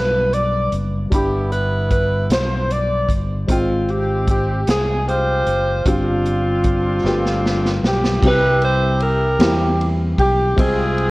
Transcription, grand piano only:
0.00 1.12 G2 medium
0.00 1.07 B3 soft
0.00 1.08 F4 soft
0.00 1.09 A4 medium
0.00 1.07 E5 soft
1.10 2.26 G2 soft
1.10 3.44 G3 soft
1.10 3.44 D4 soft
1.10 3.45 E4 soft
1.10 3.45 B5 medium
3.47 4.63 G#2 medium
3.47 5.80 G#3 medium
3.47 5.81 C4 soft
3.47 5.82 F4 soft
3.47 5.82 G5 medium
5.86 7.00 G2 soft
5.86 7.03 C4 soft
5.86 7.03 D4 soft
5.86 7.04 F4 soft
5.86 7.04 G4 medium
7.05 8.19 G2 medium
7.05 8.22 A3 medium
7.05 8.23 F4 medium
7.05 8.23 G4 medium
7.05 8.22 B4 medium
8.23 9.37 C3 medium
8.23 9.38 G3 medium
8.23 9.39 C4 medium
8.23 9.39 E4 medium
8.23 9.40 G4 medium
9.39 10.54 E3 medium
9.39 10.57 G3 medium
9.39 10.57 A#3 medium
9.39 10.55 C4 medium
9.39 10.58 E4 medium
9.39 10.58 G4 medium
10.57 11.10 C3 medium
10.57 11.10 G#3 medium
10.57 11.10 C4 medium
10.57 11.10 F4 medium
10.57 11.10 G#4 medium
10.57 11.10 C5 medium

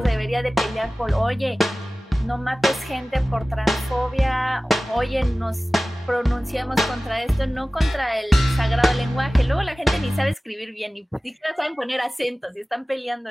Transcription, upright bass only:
0.05 0.70 C2 medium
0.83 1.05 A1 medium
1.09 1.96 G2 medium
2.12 2.99 C2 medium
3.15 3.37 C2 loud
3.41 4.06 C2 medium
4.19 4.84 A#1 medium
4.96 5.18 G1 medium
5.22 6.09 F2 medium
6.26 7.12 G1 medium
7.29 7.51 G1 medium
7.55 7.76 G1 medium
8.32 8.75 C2 loud
8.84 9.27 C2 loud
9.35 9.57 C2 loud
9.87 10.34 G2 loud

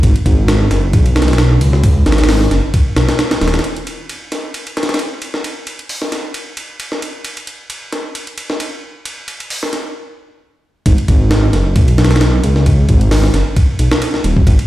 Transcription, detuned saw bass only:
0.03 0.13 G#1 medium
0.26 0.67 G#1 loud
0.71 0.95 F#1 loud
0.94 1.58 B1 loud
1.61 2.03 C#2 medium
2.06 2.48 G#1 loud
2.51 2.61 F#1 loud
2.96 3.06 B1 medium
3.41 3.60 D#1 medium
10.86 10.96 G#1 medium
11.08 11.50 G#1 loud
11.53 11.77 F#1 loud
11.76 12.40 B1 medium
12.44 12.85 C#2 medium
12.89 13.31 G#1 loud
13.34 13.44 F#1 loud
13.79 13.89 B1 medium
14.24 14.43 D#1 loud
14.47 14.56 G#1 loud

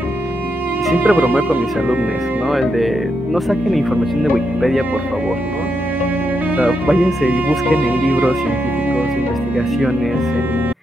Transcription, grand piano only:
0.02 0.85 C2 soft
0.24 0.58 F3 soft
0.44 0.79 C3 soft
0.66 1.01 D#4 soft
0.87 1.74 C2 soft
1.09 1.45 F3 soft
1.32 1.67 C3 soft
1.53 1.89 D#4 soft
1.75 2.60 C2 soft
1.98 2.33 F3 soft
2.20 2.54 C3 soft
2.41 2.75 D#4 soft
2.61 3.43 C2 soft
2.83 3.17 F3 soft
3.03 3.37 C3 soft
3.25 3.46 D#4 soft
3.45 4.28 A#1 medium
3.67 4.01 F3 soft
3.88 4.22 F2 soft
4.10 4.43 C#4 soft
4.30 5.16 A#1 medium
4.53 4.86 F3 soft
4.74 5.07 F2 soft
4.97 5.30 C#4 soft
5.18 5.98 A#1 soft
5.38 5.71 F3 soft
5.59 5.92 F2 soft
5.80 6.13 C#4 soft
6.00 6.80 A#1 soft
6.21 6.54 F3 soft
6.42 6.74 F2 soft
6.62 6.83 C#4 soft
6.81 7.64 C#2 soft
7.02 7.35 F3 soft
7.24 7.56 C#3 soft
7.44 7.76 C#4 soft
7.65 8.45 C#2 medium
7.86 8.18 F3 soft
8.05 8.38 C#3 soft
8.27 8.59 C#4 soft
8.46 9.27 C#2 medium
8.68 8.99 F3 soft
8.86 9.19 C#3 soft
9.06 9.39 C#4 soft
9.29 10.10 C#2 medium
9.48 9.82 F3 soft
9.70 10.04 C#3 soft
9.90 10.12 C#4 soft
10.13 10.73 D#2 medium
10.35 10.68 F#3 soft
10.57 10.73 A#2 soft

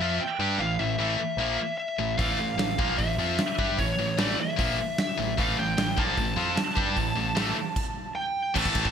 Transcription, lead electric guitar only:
0.00 0.22 E5 medium
0.21 0.59 G5 medium
0.59 0.80 F5 medium
0.79 1.77 E5 medium
1.78 2.19 E5 medium
2.17 3.00 F5 loud
2.98 3.78 E5 loud
3.79 4.19 C#5 medium
4.20 4.39 D5 medium
4.40 4.99 E5 loud
5.00 5.36 E5 medium
5.40 5.58 F5 loud
5.58 5.99 G5 loud
5.99 8.13 A5 loud
8.15 8.52 G5 loud
8.58 8.92 A5 loud

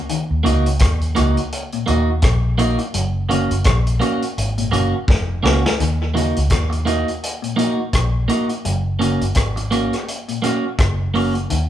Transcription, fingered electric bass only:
0.31 0.44 D#2 loud
0.46 0.79 C#2 medium
0.81 1.14 D#2 loud
1.18 1.36 C#2 medium
1.88 2.21 D#2 loud
2.23 2.75 A#1 medium
2.95 3.47 F#1 loud
3.51 3.65 F#1 medium
3.66 3.99 A#1 loud
4.38 4.71 G#1 medium
4.73 4.92 F#1 medium
5.09 5.42 F1 loud
5.45 5.63 C#2 loud
5.80 6.32 D#2 loud
6.37 6.51 C#2 medium
6.51 7.03 D#2 loud
7.94 8.27 A#1 medium
8.66 9.18 F#1 loud
9.22 9.35 F#1 medium
9.37 9.89 G#1 medium
10.79 11.46 F#1 loud
11.51 11.69 D#2 medium

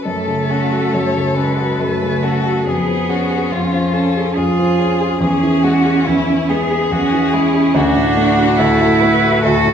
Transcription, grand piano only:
0.05 0.93 F#2 soft
0.27 0.63 C#3 soft
0.50 0.85 C#4 soft
0.72 1.07 F#4 soft
0.94 1.78 F#2 soft
1.16 1.50 C#3 soft
1.36 1.71 C#4 soft
1.57 1.93 F#4 soft
1.79 2.63 F#2 soft
2.02 2.36 C#3 soft
2.23 2.58 C#4 soft
2.45 2.67 F#4 soft
2.67 3.50 F2 soft
2.88 3.22 F3 soft
3.09 3.43 C#4 soft
3.31 3.65 G#4 soft
3.52 4.36 F2 soft
3.74 4.07 F3 soft
3.95 4.28 C#4 soft
4.17 4.50 G#4 soft
4.38 5.19 F2 soft
4.59 4.92 F3 soft
4.79 5.13 C#4 soft
5.01 5.21 G#4 soft
5.21 6.06 E2 medium
5.43 5.77 E3 soft
5.64 5.98 G#3 soft
5.85 6.19 G#4 soft
6.07 6.90 E2 soft
6.29 6.62 E3 soft
6.51 6.83 G#3 soft
6.71 7.04 G#4 soft
6.91 7.73 E2 soft
7.13 7.46 E3 soft
7.33 7.67 G#3 soft
7.54 7.75 G#4 soft
7.74 8.58 D2 medium
7.96 8.29 A2 soft
8.17 8.50 A3 soft
8.38 8.71 F#4 soft
8.59 9.43 D2 medium
8.81 9.14 A2 soft
9.02 9.35 A3 soft
9.24 9.57 F#4 soft
9.45 9.73 D2 medium
9.65 9.73 A2 soft

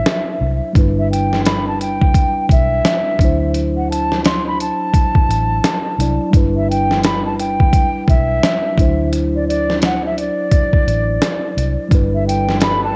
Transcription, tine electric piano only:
0.00 0.35 F#3 medium
0.00 0.36 D4 medium
0.00 0.37 E4 medium
0.00 0.38 C5 medium
0.73 3.14 G3 medium
0.73 3.15 D4 medium
0.73 3.16 E4 medium
0.79 3.17 B4 medium
3.19 5.94 F#3 medium
3.19 5.95 D4 medium
3.19 5.96 E4 medium
3.25 5.97 C5 medium
5.99 6.33 F#3 medium
5.99 6.32 D4 soft
5.99 6.34 E4 medium
5.99 6.35 D5 medium
6.31 8.72 G3 medium
6.31 8.73 D4 medium
6.35 8.74 E4 medium
6.35 8.75 B4 medium
8.75 11.51 F#3 medium
8.75 11.52 D4 medium
8.75 11.53 E4 medium
8.81 11.54 C5 medium
11.88 12.95 G3 medium
11.88 12.95 D4 medium
11.93 12.95 E4 medium
11.93 12.95 B4 medium

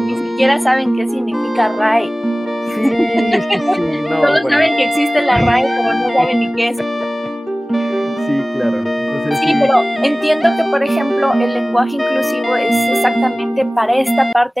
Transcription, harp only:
0.00 0.39 A#3 medium
0.00 1.31 D4 medium
0.00 0.16 F4 medium
0.00 0.15 G#4 medium
0.00 0.45 A#4 medium
0.16 0.61 F4 medium
0.39 0.85 A#3 medium
0.62 1.99 F4 medium
0.85 2.23 A#3 medium
1.08 3.36 G#4 medium
1.31 1.77 D4 medium
1.55 2.45 A#4 medium
1.77 2.67 D4 medium
2.00 4.52 F4 medium
2.23 3.13 A#3 medium
2.46 2.90 A#4 medium
2.68 3.58 D4 medium
2.91 3.35 A#4 medium
3.13 5.40 A#3 medium
3.36 3.81 A#4 medium
3.59 4.04 D4 medium
3.81 4.72 A#4 medium
4.04 4.48 D4 medium
4.27 6.62 G4 medium
4.49 4.94 D4 medium
4.72 5.62 A#4 medium
4.95 5.85 D4 medium
5.18 7.70 F4 medium
5.40 6.31 A#3 medium
5.63 6.08 A#4 medium
5.86 6.76 D4 medium
6.09 6.54 A#4 medium
6.32 7.69 A#3 medium
6.54 7.00 A#4 medium
6.77 7.23 D4 medium
7.00 8.85 A#4 medium
7.23 9.07 D4 medium
7.46 7.92 G4 medium
7.69 8.16 A#3 medium
7.92 9.74 G4 medium
8.16 8.62 A#3 medium
8.39 10.91 F4 medium
8.62 9.52 A#3 medium
8.85 9.30 A#4 medium
9.07 11.87 D4 medium
9.30 11.42 A#4 medium
9.52 9.97 A#3 medium
9.75 10.20 G4 medium
9.97 10.42 A#3 medium
10.20 10.65 G4 medium
10.42 10.88 A#3 medium
10.65 11.10 G4 medium
10.88 11.32 A#3 medium
11.10 12.91 G4 medium
11.33 11.77 A#3 medium
11.55 14.07 F4 medium
11.78 12.68 A#3 medium
12.01 12.45 A#4 medium
12.23 14.33 D4 medium
12.46 14.30 A#4 medium
12.68 13.15 A#3 medium
12.91 13.38 G4 medium
13.15 13.61 A#3 medium
13.38 13.84 G4 medium
13.61 14.07 A#3 medium
13.85 14.33 G4 medium
14.07 14.33 A#3 medium

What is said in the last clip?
Ni siquiera saben qué significa RAE. Sí, sí, sí, no. Todos saben que existe la RAE, pero no saben ni qué es. Sí, claro. Entonces, sí, pero entiendo que, por ejemplo, el lenguaje inclusivo es exactamente para esta parte